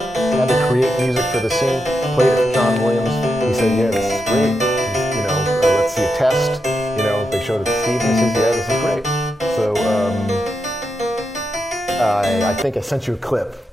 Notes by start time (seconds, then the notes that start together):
Already playing: F3 E5
0.15 E3 A3
0.32 C3
0.49 D3 B3 A5
0.82 E3 C4
0.99 G5
1.16 F3 D4 F5
1.34 G5
1.51 E3 E4 G#5
1.68 F3
1.86 E3 C4
2.03 D3
2.20 C3 B3
2.37 B2
2.54 C3 A3 A5
3.06 D3
3.23 C3
3.41 B2
3.58 A2 C4 G5
3.92 G2 F5
4.10 E4
4.27 A2 D4 E5
4.43 C4
4.60 B2 D4 D5
4.78 E4
4.94 C3 F4
5.12 E4
5.28 D3 D4
5.46 B3
5.62 E3 E4 B4
5.97 E3 A4
6.31 D3 B4
6.64 C3 C5
6.99 D5
7.32 E5
7.66 A#2 D4 G5
7.83 E4
8.00 A2 F4
8.18 E4
8.35 A#2 D4
8.53 F4
8.70 C3 E4
9.05 D3 D4
9.40 E3 C4
9.76 F3 A3 F5
10.29 A#3
10.47 C4
10.64 D4
10.82 C4
11.00 A#3
11.18 C4
11.35 D4
11.54 E4
11.71 F4
11.88 F3 C4 F5
12.23 A3 E5
12.41 D4
12.58 G3 C4 F5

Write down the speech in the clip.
had to create music for the scene, played it for John Williams. He said, Yeah, this is great. This is, you know, uh, let's see a test. You know, they showed it to Steven. He says, Yeah, this is great. So um, I, I think I sent you a clip.